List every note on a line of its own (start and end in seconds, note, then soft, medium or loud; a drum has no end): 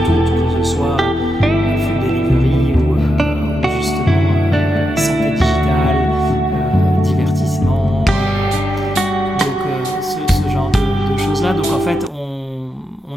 0.00 0.10 E3 medium
0.00 0.32 B3 soft
0.00 0.99 A4 medium
0.07 1.37 E1 medium
0.07 0.52 E3 medium
0.32 0.74 B3 soft
0.53 0.97 E3 soft
0.75 1.18 B3 soft
0.98 1.40 E3 soft
0.98 1.11 G4 medium
1.19 1.62 B3 soft
1.40 2.25 G1 medium
1.40 1.84 E3 medium
1.40 2.38 E4 medium
1.64 2.07 B3 soft
1.86 2.28 E3 soft
2.09 2.51 B3 soft
2.29 2.72 C2 medium
2.29 2.73 E3 soft
2.52 2.74 B3 soft
2.74 4.03 D2 medium
2.74 3.18 D3 medium
2.97 3.40 A3 soft
3.20 3.62 D3 soft
3.20 3.32 D4 medium
3.42 3.84 A3 soft
3.64 4.05 D3 soft
3.64 4.09 F#4 medium
3.86 4.28 A3 soft
4.07 4.95 F#2 medium
4.07 4.50 D3 medium
4.07 4.53 E4 medium
4.29 4.73 A3 soft
4.51 4.96 D3 soft
4.51 4.97 D4 medium
4.75 5.18 A3 soft
4.95 5.37 C2 medium
4.95 5.40 D3 soft
4.95 5.42 E4 medium
5.19 5.61 A3 soft
5.40 6.69 D2 medium
5.40 5.83 D3 medium
5.40 7.59 F#4 medium
5.63 6.05 A3 soft
5.84 6.28 D3 soft
6.06 6.51 A3 soft
6.30 6.73 D3 soft
6.53 6.95 A3 soft
6.73 7.58 F#2 medium
6.73 7.18 D3 medium
6.97 7.39 A3 soft
7.20 7.60 D3 soft
7.40 7.82 A3 soft
7.62 8.04 F#1 medium
7.62 8.05 D3 soft
7.83 8.06 A3 soft
8.06 10.25 G1 medium
8.06 8.94 G3 medium
8.06 8.97 G4 medium
8.06 kick medium
8.06 crash medium
8.50 10.25 D4 soft
8.50 closed hi-hat soft
8.95 10.70 G3 soft
8.95 10.75 F#4 medium
8.95 closed hi-hat medium
9.39 cross-stick medium
9.39 closed hi-hat medium
9.85 closed hi-hat soft
10.28 10.71 F#1 medium
10.28 10.72 D4 soft
10.28 kick medium
10.28 closed hi-hat medium
10.73 12.07 G1 medium
10.73 12.07 G3 medium
10.73 12.07 G4 medium
10.73 kick loud
10.73 closed hi-hat medium
11.18 12.07 D4 soft
11.18 closed hi-hat soft
11.63 12.07 E4 medium
11.63 closed hi-hat medium